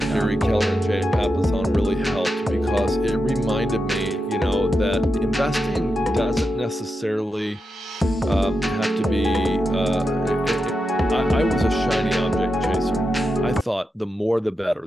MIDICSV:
0, 0, Header, 1, 7, 480
1, 0, Start_track
1, 0, Key_signature, 3, "minor"
1, 0, Tempo, 410959
1, 1681, Time_signature, 4, 2, 24, 8
1, 15894, End_track
2, 0, Start_track
2, 0, Title_t, "Harp"
2, 0, Program_c, 0, 46
2, 0, Note_on_c, 0, 57, 75
2, 0, Note_on_c, 0, 66, 89
2, 0, Note_on_c, 0, 69, 77
2, 0, Note_on_c, 0, 80, 101
2, 243, Note_on_c, 0, 68, 81
2, 481, Note_off_c, 0, 66, 0
2, 486, Note_on_c, 0, 66, 97
2, 716, Note_off_c, 0, 57, 0
2, 721, Note_on_c, 0, 57, 69
2, 791, Note_off_c, 0, 80, 0
2, 957, Note_off_c, 0, 57, 0
2, 961, Note_on_c, 0, 57, 68
2, 1203, Note_on_c, 0, 80, 101
2, 1273, Note_off_c, 0, 69, 0
2, 1439, Note_on_c, 0, 69, 80
2, 1673, Note_off_c, 0, 57, 0
2, 1678, Note_on_c, 0, 57, 92
2, 1748, Note_off_c, 0, 68, 0
2, 1748, Note_off_c, 0, 80, 0
2, 1914, Note_off_c, 0, 57, 0
2, 1918, Note_on_c, 0, 57, 69
2, 2155, Note_on_c, 0, 68, 76
2, 2225, Note_off_c, 0, 69, 0
2, 2397, Note_off_c, 0, 66, 0
2, 2401, Note_on_c, 0, 66, 90
2, 2634, Note_off_c, 0, 57, 0
2, 2639, Note_on_c, 0, 57, 72
2, 2873, Note_off_c, 0, 57, 0
2, 2878, Note_on_c, 0, 57, 72
2, 3121, Note_on_c, 0, 80, 106
2, 3355, Note_on_c, 0, 69, 78
2, 3593, Note_off_c, 0, 57, 0
2, 3598, Note_on_c, 0, 57, 94
2, 3668, Note_off_c, 0, 68, 0
2, 3837, Note_off_c, 0, 57, 0
2, 3841, Note_on_c, 0, 57, 74
2, 4077, Note_on_c, 0, 68, 84
2, 4307, Note_off_c, 0, 66, 0
2, 4312, Note_on_c, 0, 66, 92
2, 4558, Note_off_c, 0, 57, 0
2, 4562, Note_on_c, 0, 57, 75
2, 4632, Note_off_c, 0, 80, 0
2, 4793, Note_off_c, 0, 57, 0
2, 4798, Note_on_c, 0, 57, 68
2, 5041, Note_on_c, 0, 80, 106
2, 5111, Note_off_c, 0, 69, 0
2, 5283, Note_on_c, 0, 69, 90
2, 5513, Note_off_c, 0, 57, 0
2, 5518, Note_on_c, 0, 57, 79
2, 5588, Note_off_c, 0, 68, 0
2, 5588, Note_off_c, 0, 80, 0
2, 5752, Note_off_c, 0, 57, 0
2, 5757, Note_on_c, 0, 57, 76
2, 6002, Note_on_c, 0, 68, 71
2, 6072, Note_off_c, 0, 69, 0
2, 6238, Note_off_c, 0, 66, 0
2, 6242, Note_on_c, 0, 66, 89
2, 6473, Note_off_c, 0, 57, 0
2, 6478, Note_on_c, 0, 57, 68
2, 6711, Note_off_c, 0, 57, 0
2, 6716, Note_on_c, 0, 57, 71
2, 6959, Note_on_c, 0, 80, 106
2, 7195, Note_on_c, 0, 69, 76
2, 8658, Note_off_c, 0, 68, 0
2, 8711, Note_off_c, 0, 80, 0
2, 9089, Note_off_c, 0, 66, 0
2, 9353, Note_off_c, 0, 57, 0
2, 9357, Note_on_c, 0, 57, 96
2, 9594, Note_off_c, 0, 57, 0
2, 9599, Note_on_c, 0, 57, 72
2, 9760, Note_off_c, 0, 69, 0
2, 9834, Note_on_c, 0, 68, 80
2, 10082, Note_on_c, 0, 66, 90
2, 10315, Note_off_c, 0, 57, 0
2, 10320, Note_on_c, 0, 57, 72
2, 10554, Note_off_c, 0, 57, 0
2, 10559, Note_on_c, 0, 57, 77
2, 10801, Note_on_c, 0, 80, 102
2, 11035, Note_on_c, 0, 69, 79
2, 11273, Note_off_c, 0, 57, 0
2, 11278, Note_on_c, 0, 57, 96
2, 11348, Note_off_c, 0, 68, 0
2, 11517, Note_off_c, 0, 57, 0
2, 11522, Note_on_c, 0, 57, 75
2, 11757, Note_on_c, 0, 68, 88
2, 11986, Note_off_c, 0, 66, 0
2, 11991, Note_on_c, 0, 66, 96
2, 12237, Note_off_c, 0, 57, 0
2, 12242, Note_on_c, 0, 57, 76
2, 12312, Note_off_c, 0, 80, 0
2, 12473, Note_off_c, 0, 57, 0
2, 12478, Note_on_c, 0, 57, 69
2, 12721, Note_on_c, 0, 80, 109
2, 12791, Note_off_c, 0, 69, 0
2, 12962, Note_on_c, 0, 69, 92
2, 13193, Note_off_c, 0, 57, 0
2, 13198, Note_on_c, 0, 57, 85
2, 13268, Note_off_c, 0, 68, 0
2, 13268, Note_off_c, 0, 80, 0
2, 13432, Note_off_c, 0, 57, 0
2, 13437, Note_on_c, 0, 57, 80
2, 13683, Note_on_c, 0, 68, 69
2, 13753, Note_off_c, 0, 69, 0
2, 13918, Note_off_c, 0, 66, 0
2, 13922, Note_on_c, 0, 66, 92
2, 14154, Note_off_c, 0, 57, 0
2, 14158, Note_on_c, 0, 57, 71
2, 14391, Note_off_c, 0, 57, 0
2, 14395, Note_on_c, 0, 57, 73
2, 14640, Note_on_c, 0, 80, 107
2, 14876, Note_on_c, 0, 69, 78
2, 15116, Note_off_c, 0, 57, 0
2, 15121, Note_on_c, 0, 57, 96
2, 15191, Note_off_c, 0, 68, 0
2, 15355, Note_off_c, 0, 57, 0
2, 15359, Note_on_c, 0, 57, 77
2, 15604, Note_on_c, 0, 68, 87
2, 15841, Note_off_c, 0, 66, 0
2, 15845, Note_on_c, 0, 66, 102
2, 15894, Note_off_c, 0, 57, 0
2, 15894, Note_off_c, 0, 66, 0
2, 15894, Note_off_c, 0, 68, 0
2, 15894, Note_off_c, 0, 69, 0
2, 15894, Note_off_c, 0, 80, 0
2, 15894, End_track
3, 0, Start_track
3, 0, Title_t, "Tine electric piano"
3, 0, Program_c, 1, 4
3, 0, Control_c, 1, 64, 127
3, 0, Note_on_c, 1, 57, 88
3, 0, Note_on_c, 1, 61, 80
3, 0, Note_on_c, 1, 66, 90
3, 0, Note_on_c, 1, 68, 85
3, 0, Note_on_c, 1, 69, 102
3, 4, Note_off_c, 1, 61, 0
3, 4, Note_on_c, 1, 61, 82
3, 230, Note_off_c, 1, 66, 0
3, 244, Note_on_c, 1, 66, 86
3, 480, Note_off_c, 1, 68, 0
3, 480, Note_on_c, 1, 68, 85
3, 721, Note_off_c, 1, 69, 0
3, 721, Note_on_c, 1, 69, 96
3, 960, Note_off_c, 1, 57, 0
3, 1180, Note_off_c, 1, 66, 0
3, 1195, Note_on_c, 1, 66, 86
3, 1202, Note_off_c, 1, 61, 0
3, 1441, Note_on_c, 1, 61, 76
3, 1678, Note_off_c, 1, 66, 0
3, 1679, Note_on_c, 1, 57, 91
3, 1680, Note_off_c, 1, 68, 0
3, 1681, Note_off_c, 1, 61, 0
3, 1681, Note_off_c, 1, 69, 0
3, 1694, Control_c, 1, 64, 0
3, 1922, Note_on_c, 1, 61, 79
3, 1937, Control_c, 1, 64, 127
3, 2165, Note_on_c, 1, 66, 82
3, 2402, Note_on_c, 1, 68, 86
3, 2639, Note_on_c, 1, 69, 97
3, 2880, Note_off_c, 1, 57, 0
3, 3104, Note_off_c, 1, 66, 0
3, 3118, Note_on_c, 1, 66, 93
3, 3121, Note_off_c, 1, 61, 0
3, 3362, Note_on_c, 1, 61, 77
3, 3601, Note_off_c, 1, 68, 0
3, 3602, Note_on_c, 1, 57, 90
3, 3826, Note_off_c, 1, 61, 0
3, 3840, Note_off_c, 1, 69, 0
3, 3840, Note_on_c, 1, 61, 80
3, 4064, Note_off_c, 1, 66, 0
3, 4078, Note_on_c, 1, 66, 87
3, 4324, Note_on_c, 1, 68, 88
3, 4558, Note_on_c, 1, 69, 90
3, 4801, Note_off_c, 1, 57, 0
3, 5021, Note_off_c, 1, 66, 0
3, 5035, Note_on_c, 1, 66, 89
3, 5041, Note_off_c, 1, 61, 0
3, 5281, Note_on_c, 1, 61, 78
3, 5518, Note_off_c, 1, 66, 0
3, 5518, Note_on_c, 1, 57, 100
3, 5519, Note_off_c, 1, 69, 0
3, 5521, Note_off_c, 1, 61, 0
3, 5522, Note_off_c, 1, 68, 0
3, 5534, Control_c, 1, 64, 0
3, 5708, Control_c, 1, 64, 127
3, 5762, Note_on_c, 1, 61, 81
3, 5997, Note_on_c, 1, 66, 91
3, 6243, Note_on_c, 1, 68, 84
3, 6480, Note_on_c, 1, 69, 96
3, 6719, Note_off_c, 1, 57, 0
3, 6946, Note_off_c, 1, 66, 0
3, 6960, Note_on_c, 1, 66, 90
3, 6961, Note_off_c, 1, 61, 0
3, 7199, Note_on_c, 1, 61, 78
3, 7442, Note_off_c, 1, 68, 0
3, 7455, Control_c, 1, 64, 0
3, 7680, Note_off_c, 1, 69, 0
3, 8160, Note_off_c, 1, 66, 0
3, 8400, Note_off_c, 1, 61, 0
3, 9362, Note_on_c, 1, 57, 96
3, 9584, Control_c, 1, 64, 127
3, 9602, Note_on_c, 1, 61, 81
3, 9847, Note_on_c, 1, 66, 84
3, 10082, Note_on_c, 1, 68, 88
3, 10320, Note_on_c, 1, 69, 97
3, 10561, Note_off_c, 1, 57, 0
3, 10786, Note_off_c, 1, 66, 0
3, 10800, Note_on_c, 1, 66, 99
3, 10802, Note_off_c, 1, 61, 0
3, 11042, Note_on_c, 1, 61, 79
3, 11281, Note_off_c, 1, 68, 0
3, 11283, Note_on_c, 1, 57, 97
3, 11507, Note_off_c, 1, 61, 0
3, 11520, Note_off_c, 1, 69, 0
3, 11521, Note_on_c, 1, 61, 82
3, 11746, Note_off_c, 1, 66, 0
3, 11760, Note_on_c, 1, 66, 87
3, 12007, Note_on_c, 1, 68, 89
3, 12240, Note_on_c, 1, 69, 92
3, 12482, Note_off_c, 1, 57, 0
3, 12703, Note_off_c, 1, 66, 0
3, 12717, Note_on_c, 1, 66, 90
3, 12721, Note_off_c, 1, 61, 0
3, 12962, Note_on_c, 1, 61, 80
3, 13199, Note_off_c, 1, 66, 0
3, 13200, Note_off_c, 1, 69, 0
3, 13200, Note_on_c, 1, 57, 106
3, 13201, Note_off_c, 1, 61, 0
3, 13204, Note_off_c, 1, 68, 0
3, 13218, Control_c, 1, 64, 0
3, 13407, Control_c, 1, 64, 127
3, 13443, Note_on_c, 1, 61, 84
3, 13679, Note_on_c, 1, 66, 92
3, 13924, Note_on_c, 1, 68, 85
3, 14160, Note_on_c, 1, 69, 99
3, 14400, Note_off_c, 1, 57, 0
3, 14625, Note_off_c, 1, 66, 0
3, 14639, Note_on_c, 1, 66, 92
3, 14642, Note_off_c, 1, 61, 0
3, 14880, Note_on_c, 1, 61, 81
3, 15120, Note_on_c, 1, 57, 91
3, 15122, Note_off_c, 1, 68, 0
3, 15350, Note_off_c, 1, 61, 0
3, 15360, Note_off_c, 1, 69, 0
3, 15364, Note_on_c, 1, 61, 81
3, 15590, Note_off_c, 1, 66, 0
3, 15604, Note_on_c, 1, 66, 85
3, 15840, Note_on_c, 1, 68, 86
3, 15894, Note_off_c, 1, 57, 0
3, 15894, Note_off_c, 1, 61, 0
3, 15894, Note_off_c, 1, 66, 0
3, 15894, Note_off_c, 1, 68, 0
3, 15894, End_track
4, 0, Start_track
4, 0, Title_t, "Analog synth pad"
4, 0, Program_c, 2, 89
4, 9360, Note_on_c, 2, 54, 87
4, 9360, Note_on_c, 2, 66, 92
4, 9361, Note_on_c, 2, 57, 83
4, 13162, Note_off_c, 2, 57, 0
4, 13201, Note_on_c, 2, 57, 77
4, 15894, Note_off_c, 2, 54, 0
4, 15894, Note_off_c, 2, 57, 0
4, 15894, Note_off_c, 2, 66, 0
4, 15894, End_track
5, 0, Start_track
5, 0, Title_t, "808-style bass"
5, 0, Program_c, 3, 38
5, 0, Note_on_c, 3, 30, 107
5, 443, Note_off_c, 3, 30, 0
5, 481, Note_on_c, 3, 42, 105
5, 1287, Note_off_c, 3, 42, 0
5, 1321, Note_on_c, 3, 37, 108
5, 1560, Note_on_c, 3, 42, 96
5, 1578, Note_off_c, 3, 37, 0
5, 1674, Note_off_c, 3, 42, 0
5, 1680, Note_on_c, 3, 30, 111
5, 1911, Note_off_c, 3, 30, 0
5, 1920, Note_on_c, 3, 37, 100
5, 2033, Note_off_c, 3, 37, 0
5, 2040, Note_on_c, 3, 30, 104
5, 2501, Note_off_c, 3, 30, 0
5, 2880, Note_on_c, 3, 37, 103
5, 3341, Note_off_c, 3, 37, 0
5, 3360, Note_on_c, 3, 30, 105
5, 4754, Note_off_c, 3, 30, 0
5, 5161, Note_on_c, 3, 30, 104
5, 5506, Note_off_c, 3, 30, 0
5, 5520, Note_on_c, 3, 30, 110
5, 5751, Note_off_c, 3, 30, 0
5, 5760, Note_on_c, 3, 30, 102
5, 5873, Note_off_c, 3, 30, 0
5, 5880, Note_on_c, 3, 30, 108
5, 6687, Note_off_c, 3, 30, 0
5, 6720, Note_on_c, 3, 30, 108
5, 7080, Note_on_c, 3, 37, 100
5, 7098, Note_off_c, 3, 30, 0
5, 7195, Note_off_c, 3, 37, 0
5, 7200, Note_on_c, 3, 30, 109
5, 7431, Note_off_c, 3, 30, 0
5, 9361, Note_on_c, 3, 30, 115
5, 9591, Note_off_c, 3, 30, 0
5, 9601, Note_on_c, 3, 37, 104
5, 9713, Note_off_c, 3, 37, 0
5, 9720, Note_on_c, 3, 30, 109
5, 10181, Note_off_c, 3, 30, 0
5, 10560, Note_on_c, 3, 37, 108
5, 11021, Note_off_c, 3, 37, 0
5, 11041, Note_on_c, 3, 30, 108
5, 12434, Note_off_c, 3, 30, 0
5, 12841, Note_on_c, 3, 30, 103
5, 13186, Note_off_c, 3, 30, 0
5, 13200, Note_on_c, 3, 30, 116
5, 13431, Note_off_c, 3, 30, 0
5, 13441, Note_on_c, 3, 30, 104
5, 13553, Note_off_c, 3, 30, 0
5, 13560, Note_on_c, 3, 30, 111
5, 14367, Note_off_c, 3, 30, 0
5, 14400, Note_on_c, 3, 30, 107
5, 14761, Note_on_c, 3, 37, 99
5, 14778, Note_off_c, 3, 30, 0
5, 14875, Note_off_c, 3, 37, 0
5, 14880, Note_on_c, 3, 30, 110
5, 15802, Note_off_c, 3, 30, 0
5, 15841, Note_on_c, 3, 42, 105
5, 15894, Note_off_c, 3, 42, 0
5, 15894, End_track
6, 0, Start_track
6, 0, Title_t, "Reverse cymbal"
6, 0, Program_c, 4, 119
6, 8400, Note_on_c, 4, 60, 87
6, 9360, Note_off_c, 4, 60, 0
6, 15894, End_track
7, 0, Start_track
7, 0, Title_t, "Drums"
7, 0, Note_on_c, 9, 39, 99
7, 4, Note_on_c, 9, 46, 90
7, 117, Note_off_c, 9, 39, 0
7, 120, Note_off_c, 9, 46, 0
7, 239, Note_on_c, 9, 42, 64
7, 356, Note_off_c, 9, 42, 0
7, 477, Note_on_c, 9, 42, 74
7, 481, Note_on_c, 9, 36, 94
7, 594, Note_off_c, 9, 42, 0
7, 597, Note_off_c, 9, 36, 0
7, 719, Note_on_c, 9, 39, 117
7, 723, Note_on_c, 9, 42, 63
7, 836, Note_off_c, 9, 39, 0
7, 840, Note_off_c, 9, 42, 0
7, 958, Note_on_c, 9, 42, 69
7, 1075, Note_off_c, 9, 42, 0
7, 1194, Note_on_c, 9, 42, 67
7, 1311, Note_off_c, 9, 42, 0
7, 1319, Note_on_c, 9, 37, 96
7, 1321, Note_on_c, 9, 36, 92
7, 1436, Note_off_c, 9, 37, 0
7, 1438, Note_off_c, 9, 36, 0
7, 1442, Note_on_c, 9, 42, 91
7, 1559, Note_off_c, 9, 42, 0
7, 1680, Note_on_c, 9, 36, 117
7, 1680, Note_on_c, 9, 42, 83
7, 1797, Note_off_c, 9, 36, 0
7, 1797, Note_off_c, 9, 42, 0
7, 1924, Note_on_c, 9, 42, 82
7, 2040, Note_on_c, 9, 36, 104
7, 2041, Note_off_c, 9, 42, 0
7, 2157, Note_off_c, 9, 36, 0
7, 2160, Note_on_c, 9, 42, 64
7, 2276, Note_off_c, 9, 42, 0
7, 2397, Note_on_c, 9, 42, 72
7, 2400, Note_on_c, 9, 39, 104
7, 2514, Note_off_c, 9, 42, 0
7, 2517, Note_off_c, 9, 39, 0
7, 2639, Note_on_c, 9, 39, 115
7, 2643, Note_on_c, 9, 42, 64
7, 2756, Note_off_c, 9, 39, 0
7, 2760, Note_off_c, 9, 42, 0
7, 2879, Note_on_c, 9, 42, 66
7, 2995, Note_off_c, 9, 42, 0
7, 3120, Note_on_c, 9, 42, 41
7, 3237, Note_off_c, 9, 42, 0
7, 3238, Note_on_c, 9, 37, 97
7, 3239, Note_on_c, 9, 42, 72
7, 3355, Note_off_c, 9, 37, 0
7, 3356, Note_off_c, 9, 42, 0
7, 3361, Note_on_c, 9, 42, 81
7, 3478, Note_off_c, 9, 42, 0
7, 3599, Note_on_c, 9, 42, 83
7, 3716, Note_off_c, 9, 42, 0
7, 3839, Note_on_c, 9, 42, 81
7, 3920, Note_off_c, 9, 42, 0
7, 3920, Note_on_c, 9, 42, 66
7, 4000, Note_off_c, 9, 42, 0
7, 4000, Note_on_c, 9, 42, 47
7, 4079, Note_off_c, 9, 42, 0
7, 4079, Note_on_c, 9, 42, 64
7, 4196, Note_off_c, 9, 42, 0
7, 4317, Note_on_c, 9, 42, 70
7, 4434, Note_off_c, 9, 42, 0
7, 4559, Note_on_c, 9, 39, 118
7, 4560, Note_on_c, 9, 42, 55
7, 4620, Note_off_c, 9, 42, 0
7, 4620, Note_on_c, 9, 42, 53
7, 4676, Note_off_c, 9, 39, 0
7, 4679, Note_off_c, 9, 42, 0
7, 4679, Note_on_c, 9, 42, 55
7, 4739, Note_off_c, 9, 42, 0
7, 4739, Note_on_c, 9, 42, 54
7, 4798, Note_off_c, 9, 42, 0
7, 4798, Note_on_c, 9, 42, 68
7, 4914, Note_off_c, 9, 42, 0
7, 5034, Note_on_c, 9, 42, 67
7, 5151, Note_off_c, 9, 42, 0
7, 5158, Note_on_c, 9, 37, 96
7, 5161, Note_on_c, 9, 36, 97
7, 5275, Note_off_c, 9, 37, 0
7, 5277, Note_off_c, 9, 36, 0
7, 5282, Note_on_c, 9, 42, 87
7, 5399, Note_off_c, 9, 42, 0
7, 5520, Note_on_c, 9, 36, 118
7, 5520, Note_on_c, 9, 42, 84
7, 5637, Note_off_c, 9, 36, 0
7, 5637, Note_off_c, 9, 42, 0
7, 5764, Note_on_c, 9, 42, 84
7, 5880, Note_on_c, 9, 36, 106
7, 5881, Note_off_c, 9, 42, 0
7, 5997, Note_off_c, 9, 36, 0
7, 5999, Note_on_c, 9, 42, 64
7, 6116, Note_off_c, 9, 42, 0
7, 6237, Note_on_c, 9, 42, 73
7, 6240, Note_on_c, 9, 39, 102
7, 6354, Note_off_c, 9, 42, 0
7, 6357, Note_off_c, 9, 39, 0
7, 6479, Note_on_c, 9, 39, 117
7, 6483, Note_on_c, 9, 42, 63
7, 6596, Note_off_c, 9, 39, 0
7, 6600, Note_off_c, 9, 42, 0
7, 6720, Note_on_c, 9, 42, 69
7, 6836, Note_off_c, 9, 42, 0
7, 6961, Note_on_c, 9, 42, 42
7, 7077, Note_off_c, 9, 42, 0
7, 7079, Note_on_c, 9, 37, 95
7, 7081, Note_on_c, 9, 42, 73
7, 7196, Note_off_c, 9, 37, 0
7, 7197, Note_off_c, 9, 42, 0
7, 7203, Note_on_c, 9, 42, 80
7, 7320, Note_off_c, 9, 42, 0
7, 7440, Note_on_c, 9, 36, 108
7, 7440, Note_on_c, 9, 38, 91
7, 7557, Note_off_c, 9, 36, 0
7, 7557, Note_off_c, 9, 38, 0
7, 9360, Note_on_c, 9, 36, 121
7, 9360, Note_on_c, 9, 42, 85
7, 9360, Note_on_c, 9, 49, 102
7, 9477, Note_off_c, 9, 36, 0
7, 9477, Note_off_c, 9, 42, 0
7, 9477, Note_off_c, 9, 49, 0
7, 9604, Note_on_c, 9, 42, 86
7, 9720, Note_off_c, 9, 42, 0
7, 9720, Note_on_c, 9, 36, 110
7, 9837, Note_off_c, 9, 36, 0
7, 9839, Note_on_c, 9, 42, 65
7, 9956, Note_off_c, 9, 42, 0
7, 10076, Note_on_c, 9, 42, 72
7, 10079, Note_on_c, 9, 39, 106
7, 10193, Note_off_c, 9, 42, 0
7, 10196, Note_off_c, 9, 39, 0
7, 10319, Note_on_c, 9, 39, 123
7, 10322, Note_on_c, 9, 42, 65
7, 10435, Note_off_c, 9, 39, 0
7, 10439, Note_off_c, 9, 42, 0
7, 10558, Note_on_c, 9, 42, 70
7, 10675, Note_off_c, 9, 42, 0
7, 10799, Note_on_c, 9, 42, 43
7, 10916, Note_off_c, 9, 42, 0
7, 10918, Note_on_c, 9, 37, 99
7, 10920, Note_on_c, 9, 42, 74
7, 11035, Note_off_c, 9, 37, 0
7, 11036, Note_off_c, 9, 42, 0
7, 11042, Note_on_c, 9, 42, 82
7, 11159, Note_off_c, 9, 42, 0
7, 11280, Note_on_c, 9, 42, 83
7, 11396, Note_off_c, 9, 42, 0
7, 11520, Note_on_c, 9, 42, 83
7, 11600, Note_off_c, 9, 42, 0
7, 11600, Note_on_c, 9, 42, 68
7, 11680, Note_off_c, 9, 42, 0
7, 11680, Note_on_c, 9, 42, 50
7, 11759, Note_off_c, 9, 42, 0
7, 11759, Note_on_c, 9, 42, 66
7, 11876, Note_off_c, 9, 42, 0
7, 11997, Note_on_c, 9, 42, 75
7, 12113, Note_off_c, 9, 42, 0
7, 12239, Note_on_c, 9, 39, 121
7, 12240, Note_on_c, 9, 42, 55
7, 12300, Note_off_c, 9, 42, 0
7, 12300, Note_on_c, 9, 42, 55
7, 12355, Note_off_c, 9, 39, 0
7, 12360, Note_off_c, 9, 42, 0
7, 12360, Note_on_c, 9, 42, 53
7, 12420, Note_off_c, 9, 42, 0
7, 12420, Note_on_c, 9, 42, 55
7, 12479, Note_off_c, 9, 42, 0
7, 12479, Note_on_c, 9, 42, 69
7, 12596, Note_off_c, 9, 42, 0
7, 12714, Note_on_c, 9, 42, 70
7, 12831, Note_off_c, 9, 42, 0
7, 12838, Note_on_c, 9, 37, 99
7, 12841, Note_on_c, 9, 36, 97
7, 12955, Note_off_c, 9, 37, 0
7, 12958, Note_off_c, 9, 36, 0
7, 12962, Note_on_c, 9, 42, 91
7, 13079, Note_off_c, 9, 42, 0
7, 13200, Note_on_c, 9, 36, 119
7, 13200, Note_on_c, 9, 42, 85
7, 13317, Note_off_c, 9, 36, 0
7, 13317, Note_off_c, 9, 42, 0
7, 13444, Note_on_c, 9, 42, 82
7, 13560, Note_on_c, 9, 36, 105
7, 13561, Note_off_c, 9, 42, 0
7, 13677, Note_off_c, 9, 36, 0
7, 13679, Note_on_c, 9, 42, 64
7, 13796, Note_off_c, 9, 42, 0
7, 13917, Note_on_c, 9, 42, 75
7, 13920, Note_on_c, 9, 39, 105
7, 14034, Note_off_c, 9, 42, 0
7, 14037, Note_off_c, 9, 39, 0
7, 14159, Note_on_c, 9, 39, 121
7, 14163, Note_on_c, 9, 42, 67
7, 14276, Note_off_c, 9, 39, 0
7, 14280, Note_off_c, 9, 42, 0
7, 14398, Note_on_c, 9, 42, 69
7, 14515, Note_off_c, 9, 42, 0
7, 14640, Note_on_c, 9, 42, 43
7, 14757, Note_off_c, 9, 42, 0
7, 14759, Note_on_c, 9, 37, 99
7, 14760, Note_on_c, 9, 42, 76
7, 14876, Note_off_c, 9, 37, 0
7, 14877, Note_off_c, 9, 42, 0
7, 14882, Note_on_c, 9, 42, 83
7, 14999, Note_off_c, 9, 42, 0
7, 15120, Note_on_c, 9, 42, 83
7, 15237, Note_off_c, 9, 42, 0
7, 15361, Note_on_c, 9, 39, 101
7, 15364, Note_on_c, 9, 46, 92
7, 15478, Note_off_c, 9, 39, 0
7, 15481, Note_off_c, 9, 46, 0
7, 15600, Note_on_c, 9, 42, 67
7, 15716, Note_off_c, 9, 42, 0
7, 15837, Note_on_c, 9, 42, 74
7, 15841, Note_on_c, 9, 36, 94
7, 15894, Note_off_c, 9, 36, 0
7, 15894, Note_off_c, 9, 42, 0
7, 15894, End_track
0, 0, End_of_file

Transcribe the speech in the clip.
Gary Keller and Jay Papasan really helped because it reminded me, you know, that investing doesn't necessarily uh, have to be. Uh, it, it, I, I was a shiny object chaser. I thought the more the better.